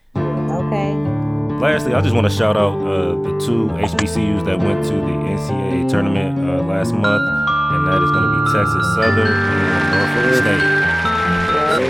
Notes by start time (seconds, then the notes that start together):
0.16 D2 D3 A3 F4
0.37 F4
0.59 D3
0.83 D4
1.05 A2
1.49 D3
1.72 A3
1.93 G2
2.16 D4
2.37 D3
2.59 G4
2.80 D3
3.25 D3
3.48 A#3
3.69 E2
3.93 A3
4.15 E3
4.37 E4
4.59 D2 D3 A3 D4 F4
4.82 D4
5.03 D3
5.27 D4
5.48 C3
5.70 C4
5.93 E3
6.16 C#3
6.36 C#4
6.59 E3
6.81 A#2
7.04 C#3 F6
7.27 D2
7.47 D4 D6
7.70 D3
7.92 F4 D6
8.14 A2 F6
8.46 E6
8.59 E2
8.80 F2 F6
9.02 G2 D3 A#3 A6
9.07 D4 G4
9.25 D4 G6
9.49 D3
9.71 G4
9.93 D3 G6
10.39 D3 D4
10.60 G4 G6
10.83 E2
11.04 A3 E6
11.25 F2
11.48 E2 E6
11.70 D2 F6